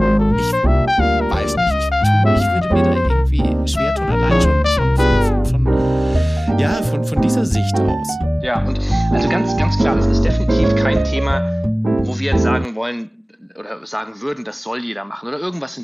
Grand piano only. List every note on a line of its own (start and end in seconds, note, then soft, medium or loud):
0.00 0.13 F#3 medium
0.00 0.13 C4 medium
0.00 0.13 D4 medium
0.00 0.13 F4 medium
0.00 0.14 A#4 medium
0.63 0.84 G3 medium
0.63 0.84 A#3 soft
0.63 0.84 D4 soft
0.63 0.84 F4 soft
0.63 0.84 G4 medium
0.98 1.50 G3 medium
0.98 1.50 A#3 medium
0.98 1.51 D4 soft
0.98 1.51 F4 medium
0.98 1.51 A#4 medium
2.23 2.35 G#3 medium
2.23 2.35 B3 medium
2.23 2.35 C#4 medium
2.23 2.35 F4 medium
2.23 2.35 G4 medium
2.70 2.90 G#3 medium
2.70 2.90 B3 medium
2.70 2.90 C#4 medium
2.70 2.91 F4 medium
2.70 2.91 G4 medium
3.39 3.59 A#3 medium
3.39 3.59 C4 medium
3.39 3.59 D4 soft
3.39 3.59 D#4 soft
3.39 3.59 G4 medium
4.29 4.41 F3 medium
4.29 4.41 C4 medium
4.29 4.41 D4 medium
4.29 4.41 E4 medium
4.29 4.41 G#4 medium
4.97 5.43 B3 medium
4.97 5.43 D4 medium
4.97 5.43 F4 medium
4.97 5.42 G4 medium
4.97 5.43 G#4 medium
5.66 6.11 G3 medium
5.66 6.11 C4 medium
5.66 6.11 D4 medium
5.66 6.12 D#4 medium
5.66 6.12 A#4 medium
6.15 6.36 D#5 medium
6.37 6.49 F5 medium
6.48 7.00 A#3 medium
6.48 7.00 D4 medium
6.48 7.00 D#4 medium
6.48 7.00 G4 medium
6.52 6.71 G5 medium
6.72 6.83 D#5 medium
6.87 7.37 C5 medium
7.16 7.36 B3 medium
7.16 7.36 C4 medium
7.16 7.37 D#4 medium
7.16 7.37 G4 medium
7.55 7.74 F5 medium
7.73 7.85 A3 medium
7.73 7.85 C4 medium
7.73 7.85 D#4 medium
7.73 7.85 F#4 medium
7.73 7.86 G5 medium
7.88 8.08 A5 medium
8.09 8.21 F#5 medium
8.23 8.74 D5 medium
8.91 9.11 G5 medium
9.11 9.55 G3 medium
9.11 9.55 A#3 medium
9.11 9.56 D4 medium
9.11 9.56 F4 medium
9.11 9.24 G#5 medium
9.27 9.46 A#5 medium
9.47 9.58 G5 medium
9.59 10.11 A#5 medium
9.79 10.24 G#3 medium
9.79 10.24 A#3 medium
9.79 10.24 C#4 medium
9.79 10.24 E4 medium
10.29 10.49 D#5 medium
10.48 10.92 G#3 medium
10.48 10.93 A#3 medium
10.48 10.93 C#4 medium
10.48 10.93 E4 medium
10.48 10.61 C5 medium
10.63 10.83 C#5 medium
10.83 10.95 C5 medium
10.96 11.17 D#5 medium
11.16 11.29 C#5 medium
11.30 11.62 D5 medium
11.85 11.96 G3 medium
11.85 11.97 A3 medium
11.85 11.97 C4 medium
11.85 11.97 E4 medium
12.32 12.52 G3 medium
12.32 12.52 A3 medium
12.32 12.52 C4 medium
12.32 12.52 E4 medium